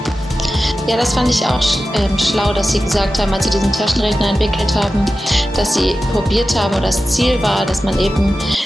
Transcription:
Already playing: D3 F3 A3 A4 E5
0.07 D1, kick, clap, closed hi-hat, cabasa
0.18 closed hi-hat
0.30 D1 E4 F4 A4 D5 A#5, open hi-hat, high conga, cabasa
0.42 closed hi-hat, cabasa
0.54 D2 A5, kick, closed hi-hat, cabasa
0.66 E4 F4 A4 D5, closed hi-hat
0.78 D2, open hi-hat, cabasa
0.90 closed hi-hat, cabasa
1.02 C2 E4 F4 A4 D5 C6, kick, clap, closed hi-hat, cabasa
1.14 closed hi-hat, high conga
1.26 C2, open hi-hat, cabasa
1.38 closed hi-hat, cabasa
1.49 C2 E4 F4 G4 A4 D5 D6, kick, closed hi-hat, cabasa
1.61 closed hi-hat
1.73 C2, open hi-hat, cabasa
1.85 E4 F4 A4 D5, closed hi-hat, cabasa
1.97 C2 D6, kick, clap, closed hi-hat, cabasa
2.09 open hi-hat
2.21 C2 E4 F4 A4 D5, open hi-hat, high conga, cabasa
2.33 closed hi-hat, cabasa
2.45 A1, kick, closed hi-hat, cabasa
2.57 E4 F4 A4 D5, clap, closed hi-hat
2.68 A1, open hi-hat, high conga, cabasa
2.81 closed hi-hat, cabasa
2.92 D1 E4 F4 A4 D5, kick, clap, closed hi-hat, cabasa
3.04 closed hi-hat
3.16 D1, open hi-hat, cabasa
3.28 closed hi-hat, cabasa
3.40 C2 C3 E3 G3 E4 G4 C5 E5 A5, kick, closed hi-hat, cabasa
3.52 closed hi-hat
3.64 C2, open hi-hat, high conga, cabasa
3.76 E4 G4 C5 E5, closed hi-hat, cabasa
3.88 G1, kick, clap, closed hi-hat, cabasa
4.00 closed hi-hat
4.11 G1 E4 G4 C5 E5 A#5, open hi-hat, high conga, cabasa
4.23 closed hi-hat, cabasa
4.35 C2 A5, kick, closed hi-hat, cabasa
4.47 E4 G4 C5 E5, closed hi-hat
4.59 C2, open hi-hat, cabasa
4.71 closed hi-hat, cabasa
4.83 A#1 E4 G4 C5 E5 G5, kick, clap, closed hi-hat, cabasa
4.95 closed hi-hat, high conga
5.07 A#1, open hi-hat, cabasa
5.19 closed hi-hat, cabasa
5.30 A#1 D3 F3 A#3 D4 F4 A#4 D5 A5, kick, closed hi-hat, cabasa
5.43 closed hi-hat
5.54 F1, open hi-hat, cabasa
5.66 D4 F4 A#4 D5, closed hi-hat, cabasa
5.78 F1 A#5, kick, clap, closed hi-hat, cabasa
5.90 open hi-hat
6.02 F1 D4 F4 A#4 D5, open hi-hat, high conga, cabasa
6.14 closed hi-hat, cabasa
6.26 F1, kick, closed hi-hat, cabasa
6.38 D4 F4 A#4 D5, clap, closed hi-hat
6.50 F1, open hi-hat, high conga, cabasa
6.61 closed hi-hat, cabasa
6.73 A#1 D4 F4 A#4 D5, kick, clap, closed hi-hat, cabasa
6.85 closed hi-hat
6.97 A#1, open hi-hat, cabasa
7.09 closed hi-hat, cabasa
7.21 D2 A3 D4 E4 F4 A4 D5 D6, kick, closed hi-hat, cabasa
7.33 closed hi-hat
7.45 D2, open hi-hat, high conga, cabasa
7.57 E4 F4 A4 D5, closed hi-hat, cabasa
7.68 D1, kick, clap, closed hi-hat, cabasa
7.80 closed hi-hat
7.92 D1 E4 F4 A4 D5 E6, open hi-hat, high conga, cabasa
8.04 closed hi-hat, cabasa
8.16 D2 D6, kick, closed hi-hat, cabasa
8.28 E4 F4 A4 D5, closed hi-hat
8.40 D2, open hi-hat, cabasa

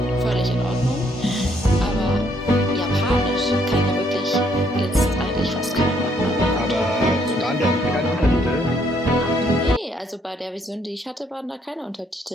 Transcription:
Already playing: B1 B2 F#3 B3 D#4 F#4 D#5, cymbal swell
0.82 taiko mid
1.03 taiko mid
1.24 taiko high
1.44 taiko low
1.64 G1 G2 B3 D4 G4 B4 D5, taiko, impact
1.85 G2 B3 D4
2.06 G1 G2 B3 G4
2.47 G1 G2 B3
2.68 G2 B3 D4
2.88 G1 G2 B3 G4
3.08 G2 B3, taiko
3.50 G2 B3 G4
3.71 G1 G2 B3
4.32 G2 B3
4.53 G1 G2 B3 D4
4.74 G2 B3 G4
4.94 F#1 F#2 A3 B3 D#4 A4 B4 D#5, taiko
5.15 F#2 B3 F#4
5.36 F#1 F#2 B3 A4
5.77 F#1 F#2 B3 D#4
5.97 F#2 B3 F#4
6.18 F#1 F#2 B3 A4
6.38 F#2 B3 D#4, taiko
6.80 F#2 B3 A4
7.00 F#1 F#2 B3 D#4
7.62 F#2 B3 D#4
7.82 F#1 F#2 B3 F#4
8.03 F#2 B3 A4
8.22 E1 E2 G#3 B3 E4 G#4 B4 E5, taiko
8.44 E2 B3 E4
8.64 E1 E2 B3 G#4
9.06 E1 E2 B3
9.27 E2 B3 E4
9.48 E1 E2 B3 G#4
9.68 E2 B3, taiko

